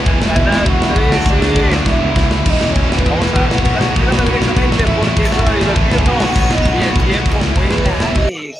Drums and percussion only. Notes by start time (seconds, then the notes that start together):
0.06 kick, ride
0.22 snare
0.36 kick, ride
0.52 snare
0.66 kick, ride
0.82 snare
0.96 kick, ride
1.12 snare
1.26 kick, ride
1.42 snare
1.56 kick, ride
1.72 snare
1.86 kick, snare
2.16 kick, snare
2.31 snare
2.46 kick, crash
2.61 snare
2.75 kick, crash
2.92 snare
2.99 kick
3.06 kick, crash
3.22 snare
3.35 kick, crash
3.51 snare
3.58 kick
3.65 kick, crash
3.81 snare
3.96 kick, crash
4.12 snare
4.19 kick
4.27 kick, crash
4.42 snare
4.57 kick, crash
4.72 snare
4.79 kick
4.87 kick, crash
5.03 snare
5.17 kick, crash
5.32 snare
5.39 kick
5.47 kick, crash
5.61 snare
5.76 kick, crash
5.91 snare
5.98 kick
6.06 kick, crash
6.20 snare
6.36 kick, crash
6.51 snare
6.58 kick
6.65 kick, crash
6.82 snare
6.95 kick, crash
7.12 snare
7.26 kick, open hi-hat
7.41 snare
7.56 kick, open hi-hat
7.71 snare
7.78 kick
7.85 kick, open hi-hat
8.00 snare
8.15 kick, open hi-hat